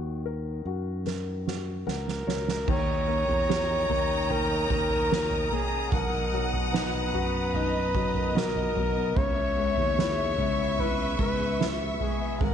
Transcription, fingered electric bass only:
Already playing: D#2
0.65 F#2
1.87 C#2
2.27 C#2
2.68 D#2
3.28 E2
3.90 D#2
4.70 D#2
5.92 B1
7.14 F#2
8.35 B1
8.76 B1
9.16 C#2
9.77 D#2
10.38 C#2
11.19 C#2
12.41 G#1

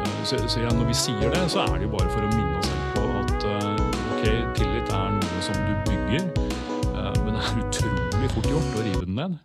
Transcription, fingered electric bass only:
0.38 G#1
0.71 C#2
1.20 C#2
1.67 C#2
1.99 B1
2.31 C#2
2.64 C#2
2.96 B1
3.78 B1
4.25 B1
4.58 B1
4.90 G#1
5.54 F#1
5.86 B1
6.36 B1
6.83 B1
7.15 B1
7.47 G#1
7.79 B1
8.12 G#1
8.44 C#2
8.94 C#2

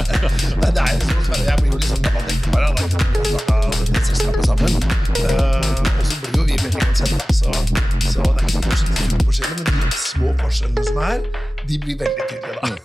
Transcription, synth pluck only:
3.15 G#4
3.25 G#4
4.20 G#4
4.34 G#4
5.15 A#4
5.29 A#4
10.77 G#4
10.87 G#4
12.06 C5
12.20 C5

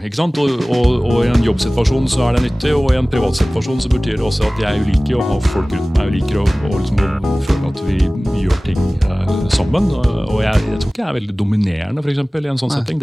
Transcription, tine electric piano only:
0.84 F#3
1.09 A3 E4 G#4
1.22 E4 G#4
1.35 E4 G#4
1.48 F#3
1.60 E4 G#4
1.86 E4 G#4
2.00 F#3
2.12 E4 G#4
2.38 F#3
2.63 B3 C#4 G4
2.76 C#4 G4
2.89 A2 E3
3.14 B3 C#4 G4
3.27 C#4 G4
3.40 C#4 G4
3.53 A2 E3
3.65 C#4 G4
3.90 C#4 G4
4.04 A2 E3
4.17 C#4 G4
4.43 C#4 G4
4.56 A2 E3
4.69 C#4 E4 F#4
4.95 D3 A3
5.19 C#4 E4 F#4
5.33 E4 F#4
5.45 E4 F#4
5.58 D3 A3
5.71 E4 F#4
5.96 E4 F#4
6.09 D3 A3
6.21 E4 F#4
6.47 E4 F#4
6.60 D3 A3
6.72 C#4 E4 F#4
6.98 C#3 G#3
7.24 B3 E4 G#4
7.36 E4 G#4
7.49 E4 G#4
7.62 C#3 G#3
7.75 E4 G#4
8.01 E4 G#4
8.14 C#3 G#3
8.26 E4 G#4
8.51 E4 G#4
8.64 C#3 G#3
8.76 B3 E4 G#4
9.02 F#3
9.27 A3 E4 G#4
9.40 E4 G#4
9.53 E4 G#4
9.66 F#3
9.78 E4 G#4
10.03 E4 G#4
10.17 F#3
10.29 E4 G#4
10.67 A3 E4 G#4

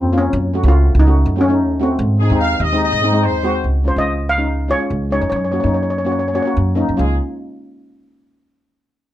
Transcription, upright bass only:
0.02 F2
0.33 F#2
0.63 C#2
0.95 C#2
1.26 F#2
1.67 D#2
1.99 G#2
2.30 D#2
2.60 D#2
2.92 G#2
3.33 D#2
3.64 C#2
3.96 C#2
4.90 C#2
5.22 F2
5.32 F#2
5.64 F#2
6.57 F#2
6.89 F#2
6.99 C#2

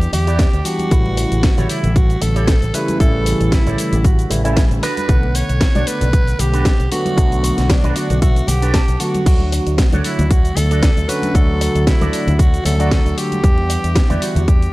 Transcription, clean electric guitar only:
0.13 muted clean electric guitar stroke
0.27 E4 G4 B4 D5
0.65 muted clean electric guitar stroke
1.17 muted clean electric guitar stroke
1.32 muted clean electric guitar stroke
1.57 E4 G4 A4 C#5
2.21 muted clean electric guitar stroke
2.35 E4 G4 A4 C#5
2.74 muted clean electric guitar stroke
3.26 muted clean electric guitar stroke
3.40 muted clean electric guitar stroke
3.66 E4 G4 A4 C#5
4.30 muted clean electric guitar stroke
4.44 E4 G4 A4 E5
4.82 D4 F#4 A4 B4
5.35 muted clean electric guitar stroke
5.49 muted clean electric guitar stroke
5.75 D4 F#4 A4 D5
6.39 muted clean electric guitar stroke
6.53 D4 F#4 A4 B4
6.91 muted clean electric guitar stroke
7.43 muted clean electric guitar stroke
7.58 muted clean electric guitar stroke
7.84 D4 F#4 A4 B4
7.96 D5
8.22 E5
8.48 F#5, muted clean electric guitar stroke
8.62 D4 F#4 A4 B4
8.74 A5
9.00 muted clean electric guitar stroke
9.52 muted clean electric guitar stroke
9.67 muted clean electric guitar stroke
9.93 D4 F#4 A4 C#5
10.56 muted clean electric guitar stroke
10.70 D4 F#4 A4 D5
11.09 muted clean electric guitar stroke
11.61 muted clean electric guitar stroke
11.75 muted clean electric guitar stroke
12.01 D4 F#4 A4 D5
12.65 muted clean electric guitar stroke
12.79 D4 F#4 A4 D5
13.17 muted clean electric guitar stroke
13.69 muted clean electric guitar stroke
13.84 muted clean electric guitar stroke
14.09 E4 G4 B4 D5

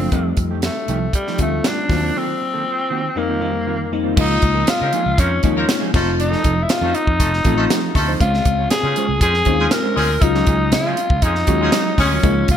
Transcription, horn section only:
4.80 F3 A#3 D#4 A#4
5.19 F3 A#3 D#4 A#4
5.56 F3 A#3 D#4 A#4
5.94 F3 A3 D#4 A4
6.83 F3 A3 D#4 A4
7.19 F3 A3 D#4 A4
7.57 F3 A3 D#4 A4
7.95 F3 A3 D#4 A4
8.83 F3 G#3 C#4 G#4
9.21 F3 G#3 C#4 G#4
9.59 F3 G#3 C#4 G#4
9.96 F3 G#3 C#4 G#4
10.85 F3 G#3 C#4 G#4
11.23 F3 G#3 C#4 G#4
11.61 F3 G#3 C#4 G#4
11.98 F3 G#3 C#4 G#4

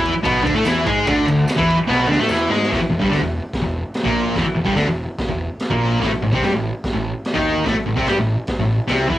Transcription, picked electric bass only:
Already playing: E2
0.25 B1
0.47 D2
0.55 A2
0.65 E2
0.86 G#2
1.07 D2
1.29 D2
1.59 E2
1.89 B1
2.09 D2
2.20 A2
2.29 E2
2.50 G#2
2.72 E1
2.80 muted picked electric bass stroke
2.91 E1
3.03 G1
3.12 D2
3.21 E1
3.62 E1
4.05 A#1
4.36 E1
4.45 muted picked electric bass stroke
4.55 E1
4.67 G1
4.76 D2
4.87 E1
5.28 E1
5.71 A#1
6.01 A1
6.12 muted picked electric bass stroke
6.22 A1
6.33 C2
6.42 G2
6.52 A1
6.94 A1
7.36 D#2
7.67 A1
7.78 muted picked electric bass stroke
7.88 A1
7.97 C2
8.08 G2
8.18 A1
8.59 A1
8.90 C2
9.10 E2

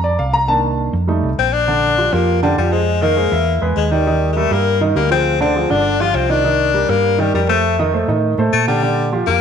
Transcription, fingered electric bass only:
Already playing: F2
0.19 C2
0.93 F2
1.23 C2
1.38 A#1
2.13 F2
2.58 F2
3.32 E2
3.62 E2
3.76 D#2
4.51 G2
4.96 D2
5.70 G1
6.14 C2
6.89 G2
7.34 F2
8.08 A2
8.38 A2
8.53 A#2
9.27 F2

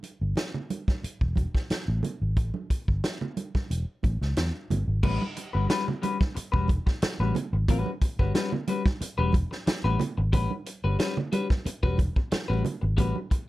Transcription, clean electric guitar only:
5.03 G3 C#4 F#4 B4
5.36 muted clean electric guitar stroke
5.53 G3 C#4 F#4 B4
5.69 G3 C#4 F#4 B4
5.87 muted clean electric guitar stroke
6.02 G3 C#4 F#4 B4
6.20 muted clean electric guitar stroke
6.34 muted clean electric guitar stroke
6.52 G3 C#4 F#4 B4
6.68 muted clean electric guitar stroke
6.86 muted clean electric guitar stroke
7.02 muted clean electric guitar stroke
7.20 G3 C#4 F#4 B4
7.36 muted clean electric guitar stroke
7.53 muted clean electric guitar stroke
7.69 G3 C#4 F#4 B4
8.02 muted clean electric guitar stroke
8.19 G3 C#4 F#4 B4
8.34 G3 C#4 F#4 B4
8.52 muted clean electric guitar stroke
8.68 G3 C#4 F#4 B4
8.86 muted clean electric guitar stroke
9.01 muted clean electric guitar stroke
9.18 G3 C#4 F#4 B4
9.34 muted clean electric guitar stroke
9.51 muted clean electric guitar stroke
9.66 muted clean electric guitar stroke
9.84 G3 C#4 F#4 B4
10.00 muted clean electric guitar stroke
10.18 muted clean electric guitar stroke
10.33 G3 C#4 F#4 B4
10.66 muted clean electric guitar stroke
10.84 G3 C#4 F#4 B4
10.99 G3 C#4 F#4 B4
11.17 muted clean electric guitar stroke
11.32 G3 C#4 F#4 B4
11.51 muted clean electric guitar stroke
11.66 muted clean electric guitar stroke
11.83 G3 C#4 F#4 B4
11.98 muted clean electric guitar stroke
12.16 muted clean electric guitar stroke
12.32 muted clean electric guitar stroke
12.48 G3 C#4 F#4 B4
12.64 muted clean electric guitar stroke
12.81 muted clean electric guitar stroke
12.97 G3 C#4 F#4 B4
13.31 muted clean electric guitar stroke

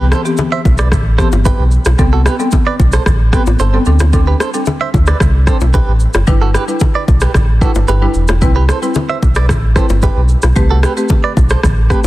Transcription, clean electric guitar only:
0.11 A4 C5
0.52 C5 E5
0.79 B4 D5
1.18 A4 C5
1.45 G4 B4
2.13 F#4 A4
2.26 G4 B4
2.67 B4 D5
2.93 A4 C5
3.33 G4 B4
3.60 A4 C5
4.27 G4 B4
4.40 A4 C5
4.81 C5 E5
5.08 B4 D5
5.47 A4 C5
5.74 G4 B4
6.42 F#4 A4
6.55 G4 B4
6.95 B4 D5
7.22 G4 B4
7.62 F#4 A4
7.88 G4 B4
8.56 G4 B4
8.69 A4 C5
9.09 C5 E5
9.36 B4 D5
9.76 A4 C5
10.03 G4 B4
10.71 F#4 A4
10.83 G4 B4
11.24 B4 D5
11.51 A4 C5
11.90 G4 B4

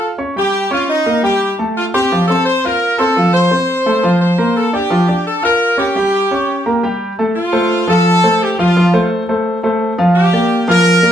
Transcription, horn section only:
0.38 G4
0.72 F4
0.89 D#4
1.24 G4
1.77 F4
1.94 G4
2.28 A4
2.45 C5
2.65 A#4
2.99 A4
3.33 C5
4.21 C5
4.57 A4
4.74 G4
5.26 A4
5.45 A#4
5.79 G4
7.36 F4
7.89 A4
8.43 G4
8.60 F4
10.15 G4
10.69 A#4

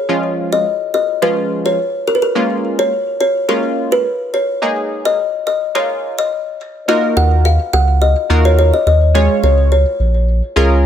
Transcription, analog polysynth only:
0.09 F3 G#3 C#4 F4
1.22 F3 G#3 C#4 F4
2.35 G#3 A#3 C#4 F4
3.48 G#3 A#3 C#4 F4
4.62 G#3 A#3 D#4 G#4
5.75 G#3 A#3 D#4 F4
6.88 A#3 D#4 F4 F#4 A#4
8.30 A#3 D#4 F4 F#4 A#4
9.15 G#3 C#4 F4 G#4 C#5
10.56 G#3 C#4 F4 G#4 A#4

